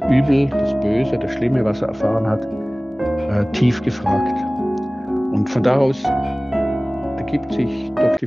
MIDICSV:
0, 0, Header, 1, 2, 480
1, 0, Start_track
1, 0, Key_signature, 4, "minor"
1, 0, Tempo, 990099
1, 17, Time_signature, 3, 2, 24, 8
1, 1456, Tempo, 1060071
1, 1936, Tempo, 1006711
1, 2416, Tempo, 967742
1, 3954, End_track
2, 0, Start_track
2, 0, Title_t, "Grand piano"
2, 0, Program_c, 0, 0
2, 0, Control_c, 0, 64, 127
2, 8, Note_on_c, 0, 76, 66
2, 15, Note_on_c, 0, 37, 46
2, 26, Control_c, 0, 64, 0
2, 98, Control_c, 0, 64, 127
2, 253, Note_on_c, 0, 75, 69
2, 256, Note_off_c, 0, 76, 0
2, 260, Note_on_c, 0, 56, 36
2, 262, Note_on_c, 0, 64, 39
2, 481, Note_off_c, 0, 56, 0
2, 482, Note_off_c, 0, 64, 0
2, 499, Note_on_c, 0, 61, 38
2, 502, Note_on_c, 0, 64, 37
2, 720, Note_off_c, 0, 61, 0
2, 721, Note_off_c, 0, 64, 0
2, 736, Note_on_c, 0, 56, 33
2, 738, Note_on_c, 0, 64, 37
2, 959, Note_off_c, 0, 56, 0
2, 960, Note_off_c, 0, 64, 0
2, 971, Note_on_c, 0, 73, 68
2, 977, Note_off_c, 0, 75, 0
2, 978, Note_on_c, 0, 61, 39
2, 980, Note_on_c, 0, 64, 42
2, 1198, Note_off_c, 0, 61, 0
2, 1199, Note_off_c, 0, 64, 0
2, 1220, Note_on_c, 0, 56, 33
2, 1221, Note_on_c, 0, 64, 35
2, 1436, Note_off_c, 0, 37, 0
2, 1438, Note_off_c, 0, 56, 0
2, 1438, Note_off_c, 0, 64, 0
2, 1451, Note_on_c, 0, 72, 64
2, 1452, Note_off_c, 0, 73, 0
2, 1457, Note_on_c, 0, 39, 46
2, 1463, Control_c, 0, 64, 0
2, 1527, Control_c, 0, 64, 127
2, 1691, Note_on_c, 0, 56, 38
2, 1693, Note_on_c, 0, 66, 42
2, 1918, Note_off_c, 0, 56, 0
2, 1919, Note_off_c, 0, 66, 0
2, 1934, Note_off_c, 0, 72, 0
2, 1935, Note_on_c, 0, 80, 77
2, 1941, Note_on_c, 0, 60, 39
2, 1944, Note_on_c, 0, 66, 41
2, 2163, Note_off_c, 0, 60, 0
2, 2164, Note_off_c, 0, 66, 0
2, 2185, Note_on_c, 0, 56, 35
2, 2185, Note_on_c, 0, 66, 40
2, 2400, Note_off_c, 0, 66, 0
2, 2401, Note_off_c, 0, 56, 0
2, 2417, Note_on_c, 0, 60, 39
2, 2420, Note_on_c, 0, 66, 41
2, 2644, Note_off_c, 0, 60, 0
2, 2646, Note_off_c, 0, 66, 0
2, 2663, Note_off_c, 0, 80, 0
2, 2670, Note_on_c, 0, 56, 30
2, 2672, Note_on_c, 0, 66, 38
2, 2887, Note_off_c, 0, 39, 0
2, 2890, Note_off_c, 0, 56, 0
2, 2890, Note_off_c, 0, 66, 0
2, 2900, Note_on_c, 0, 78, 82
2, 2908, Note_on_c, 0, 37, 51
2, 2914, Control_c, 0, 64, 0
2, 2979, Control_c, 0, 64, 127
2, 3136, Note_on_c, 0, 76, 70
2, 3143, Note_off_c, 0, 78, 0
2, 3144, Note_on_c, 0, 56, 38
2, 3149, Note_on_c, 0, 64, 42
2, 3364, Note_off_c, 0, 56, 0
2, 3367, Note_off_c, 0, 64, 0
2, 3386, Note_on_c, 0, 61, 44
2, 3386, Note_on_c, 0, 64, 40
2, 3603, Note_off_c, 0, 61, 0
2, 3603, Note_off_c, 0, 64, 0
2, 3621, Note_on_c, 0, 56, 40
2, 3623, Note_on_c, 0, 64, 39
2, 3838, Note_off_c, 0, 56, 0
2, 3839, Note_off_c, 0, 64, 0
2, 3853, Note_off_c, 0, 76, 0
2, 3853, Note_on_c, 0, 75, 83
2, 3862, Note_on_c, 0, 61, 41
2, 3864, Note_on_c, 0, 64, 47
2, 3954, Note_off_c, 0, 37, 0
2, 3954, Note_off_c, 0, 61, 0
2, 3954, Note_off_c, 0, 64, 0
2, 3954, Note_off_c, 0, 75, 0
2, 3954, End_track
0, 0, End_of_file